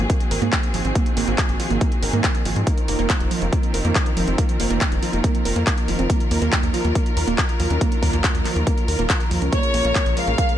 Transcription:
Already playing: D#3 C4 F#4 G#4
0.10 A#3, kick, closed hi-hat
0.20 closed hi-hat
0.31 G#1 A#4, open hi-hat
0.42 G#2 A#3, closed hi-hat
0.53 kick, clap, closed hi-hat
0.63 closed hi-hat
0.74 G#1 F3, open hi-hat
0.85 G#1 C4, closed hi-hat
0.95 A#3, kick, closed hi-hat
1.06 closed hi-hat
1.17 G#1 A#3, open hi-hat
1.28 G#1 A#3, closed hi-hat
1.38 A#3, kick, clap, closed hi-hat
1.49 G#1, closed hi-hat
1.60 F3, open hi-hat
1.70 G#1 A#3, closed hi-hat
1.81 A#3, kick, closed hi-hat
1.92 closed hi-hat
2.03 G#1 A#4, open hi-hat
2.13 G#2 A#3, closed hi-hat
2.24 A#3, kick, clap, closed hi-hat
2.35 closed hi-hat
2.45 G#1 F3, open hi-hat
2.56 G#2 C4, closed hi-hat
2.67 A#3 C4 F4 A#4, kick, closed hi-hat
2.78 closed hi-hat
2.88 F1 A#3, open hi-hat
2.99 F1 A#3, closed hi-hat
3.10 kick, clap, closed hi-hat
3.20 F1, closed hi-hat
3.31 F3, open hi-hat
3.42 F1 A#3, closed hi-hat
3.53 A#3, kick, closed hi-hat
3.63 closed hi-hat
3.74 F1 A#4, open hi-hat
3.85 F2 A#3, closed hi-hat
3.95 A#3, kick, clap, closed hi-hat
4.06 closed hi-hat
4.17 F1 F3, open hi-hat
4.28 F1 C4, closed hi-hat
4.38 A#3, kick, closed hi-hat
4.49 closed hi-hat
4.60 F1 A#3, open hi-hat
4.70 F1 A#3, closed hi-hat
4.81 A#3, kick, clap, closed hi-hat
4.92 F1, closed hi-hat
5.03 F3, open hi-hat
5.13 F1 A#3, closed hi-hat
5.24 A#3, kick, closed hi-hat
5.35 closed hi-hat
5.45 F1 A#4, open hi-hat
5.56 F2 A#3, closed hi-hat
5.67 A#3, kick, clap, closed hi-hat
5.78 closed hi-hat
5.88 F1 F3, open hi-hat
5.99 F1 C4, closed hi-hat
6.10 F#3 A#3, kick, closed hi-hat
6.20 closed hi-hat
6.31 D#2 A#3, open hi-hat
6.42 D#2 A#3, closed hi-hat
6.53 kick, clap, closed hi-hat
6.63 D#2, closed hi-hat
6.74 F3, open hi-hat
6.85 D#2 A#3, closed hi-hat
6.95 A#3, kick, closed hi-hat
7.06 closed hi-hat
7.17 D#2 A#4, open hi-hat
7.28 D#1 A#3, closed hi-hat
7.38 A#3, kick, clap, closed hi-hat
7.49 closed hi-hat
7.60 D#2 F3, open hi-hat
7.70 D#2 C#4, closed hi-hat
7.81 A#3, kick, closed hi-hat
7.92 closed hi-hat
8.03 D#2 A#3, kick, open hi-hat
8.13 D#2 A#3, closed hi-hat
8.24 A#3, kick, clap, closed hi-hat
8.35 D#2, closed hi-hat
8.45 F3, clap, open hi-hat
8.56 D#2 A#3, closed hi-hat
8.67 A#3, kick, closed hi-hat
8.78 closed hi-hat
8.88 D#2 A#4, open hi-hat
8.99 D#1 A#3, closed hi-hat
9.10 A#3, kick, clap, closed hi-hat
9.20 closed hi-hat
9.31 D#2 F3, open hi-hat
9.42 C#2 C#4, closed hi-hat
9.53 C#3 G#3 A#3 C#5, kick, closed hi-hat
9.63 closed hi-hat
9.74 A#1 A#3, open hi-hat
9.85 A#1 A#3, closed hi-hat
9.95 A#3, kick, clap, closed hi-hat
10.06 A#1, closed hi-hat
10.17 F3 F5, open hi-hat
10.28 A#1 A#3, closed hi-hat
10.38 A#3, kick, closed hi-hat
10.49 closed hi-hat

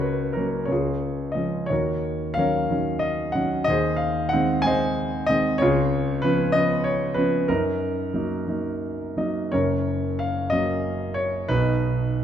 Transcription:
Already playing: C#2 F#4 A#4 C#5
0.01 B4
0.33 F#3 A#3 A#4
0.37 C#4
0.65 C#2 C#5
0.71 F4 G#4
1.32 F3 G#3 D#5
1.36 C#4
1.66 D#2 C#5
1.72 F#4 A#4
2.34 D#3 F#3 C#4 F5
2.39 A#4 C#5
2.70 D#3 F#3 C#4
2.99 D#5
3.32 D#3 F#3 C#4 F#5
3.64 D#2 D#5
3.70 G#4 C5
3.96 F5
4.29 F#5
4.33 D#3 G#3 C4
4.62 D#3 G#3 C4 G#5
4.67 C5 D#5
5.26 D#3 G#3 C4 D#5
5.58 C#2 F4 G#4 C#5
6.22 F3 B3 C#4 B4
6.52 F3 B3 C#4 D#5
6.84 C#5
7.14 F3 B3 C#4 B4
7.48 F#2 C#4 D#4 A#4
8.14 F#3 A#3 D#4
8.48 F#3 A#3 D#4
9.17 F#3 A#3 D#4 D#5
9.52 F#1 F#2 A#4 C#5
10.19 F5
10.50 F#3 A#3 C#4 D#5
11.14 C#5
11.48 B1 B2 D#4 B4

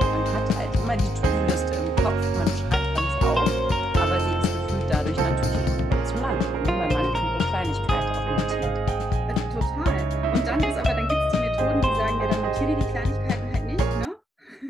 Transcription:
Already playing: G#2 D#3 A#3 C4 A#4 C5
0.00 G#1 C4 D#4 G#4 C5, kick, ride, tambourine
0.13 ride
0.26 ride, tambourine
0.38 ride
0.50 snare, ride, tambourine
0.62 ride
0.73 G#1, kick, ride, tambourine
0.86 ride
0.99 kick, ride, tambourine
1.23 D#2 C4 D#4 G#4 C5, kick, ride, tambourine
1.37 ride
1.48 snare, ride, tambourine
1.61 ride
1.73 ride, tambourine
1.86 ride
1.97 F#1 F#3 A#3 C#4 F#4 A#4, kick, ride, tambourine
2.10 ride
2.22 ride, tambourine
2.34 F#1, ride, tambourine
2.46 snare, ride, tambourine
2.71 C#2 A#4, kick, ride, tambourine
2.84 ride
2.95 C#5, ride, tambourine
3.09 ride
3.21 A#1 A#3 C#4 F#4 A#4, kick, ride, tambourine
3.34 C5, ride
3.46 snare, ride, tambourine
3.58 ride
3.69 F#1 A#4, kick, ride, tambourine
3.83 ride
3.94 F1 D#3 F3 A3 C4 D#4 F4 A4, kick, ride, tambourine
4.06 ride, tambourine
4.19 ride, tambourine
4.32 ride
4.44 snare, ride, tambourine
4.68 F1, ride, tambourine
4.81 ride
4.92 kick, snare, tambourine
5.06 snare
5.17 C2 C4 D#4 F4 A4, high tom, tambourine
5.31 high tom
5.43 mid tom, tambourine
5.55 mid tom, tambourine
5.67 floor tom, tambourine
5.79 floor tom
5.90 A#1 A#2 C#3 F3 G#3 A#3 C#4 F4 G#4 A#4, kick, crash
6.16 closed hi-hat
6.28 C#4 G#4 C5
6.41 snare, closed hi-hat
6.53 C#4 G#4 A#4
6.65 F4, kick, closed hi-hat
6.90 A#1 C5, kick, closed hi-hat
7.02 snare
7.15 A#4, closed hi-hat
7.40 F1 A#4, snare, closed hi-hat
7.64 G1, closed hi-hat
7.89 G#1 G#2 C4 D#4 G#4 C5, kick, closed hi-hat
8.01 closed hi-hat
8.14 closed hi-hat
8.26 D#4 G#4 C5
8.38 snare, closed hi-hat
8.50 D#4 G#4 D#5
8.62 G#1 F5, closed hi-hat
8.76 D#5
8.88 G5, kick, closed hi-hat
9.00 snare, closed hi-hat
9.12 A#1 G#5, kick, closed hi-hat
9.36 G#5, snare, closed hi-hat
9.61 C2 A#5, kick, closed hi-hat
9.86 C#2 C#3 E3 D#4 E4 C#5 D#5, kick, closed hi-hat
9.98 closed hi-hat
10.11 closed hi-hat
10.23 D#4 E4 E5
10.35 snare, closed hi-hat
10.47 D#4 E4 C#5
10.60 G#4, kick, closed hi-hat
10.84 C#2 E5, kick, closed hi-hat
11.09 D#5, closed hi-hat
11.33 A#1 D#5, snare, closed hi-hat
11.58 G#1 G#2 C3 D#3 G#3 G4 G#4 C5, closed hi-hat
11.82 G#1 C5, kick, closed hi-hat
11.95 closed hi-hat
12.08 closed hi-hat
12.19 G4 G#4 C5
12.31 snare, closed hi-hat
12.43 G4 G#4 D#5
12.56 G#1, closed hi-hat
12.81 kick, closed hi-hat
13.05 G1, kick, closed hi-hat
13.29 snare, closed hi-hat
13.54 G#1, kick, closed hi-hat
13.78 A#1 A#2 C#3 F3 A#3 F4 G#4 A#4 C#5, kick, closed hi-hat, tambourine
13.91 closed hi-hat, tambourine

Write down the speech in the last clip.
Man hat halt immer die To-Do-Liste im Kopf, man schreibt alles auf, aber sie ist gefühlt dadurch natürlich auch immer zu lang, ne? weil man jede Kleinigkeit auch notiert. Äh, total. Und dann ist aber, dann gibt es die Methoden, die sagen, ja, dann notiere die Kleinigkeiten halt nicht, ne?